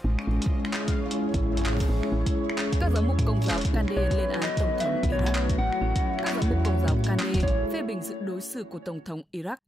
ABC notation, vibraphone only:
X:1
M:4/4
L:1/16
Q:"Swing 16ths" 1/4=130
K:A
V:1 name="Vibraphone"
G, C G, z E G, G G, C G, z E G, G G, C | G, z E G, G G, C G, z E G, G G, C G, z | ^D F, F F, B, F, z D F, F F, B, F, z D F, | F F, C F, z E F, F F, C F z c C A, C |
G,2 z12 z2 |]